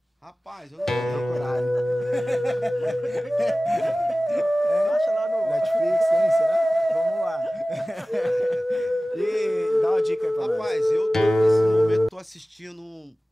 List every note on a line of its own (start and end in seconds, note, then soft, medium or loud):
0.79 0.90 D5 soft
0.88 4.26 B2 soft
0.88 3.28 B4 soft
3.28 3.50 D5 medium
3.49 3.67 E5 medium
3.66 3.79 F5 medium
3.80 3.96 E5 medium
3.94 4.11 F5 medium
4.10 4.28 E5 medium
4.27 4.90 D5 medium
4.89 7.83 E5 medium
8.08 9.14 B4 soft
9.18 10.13 A4 medium
10.18 10.47 A4 medium
10.46 10.62 B4 medium
10.62 10.72 B4 soft
10.71 11.17 A4 medium
11.14 12.09 A2 soft
11.14 11.31 G#4 medium
11.31 12.09 A4 medium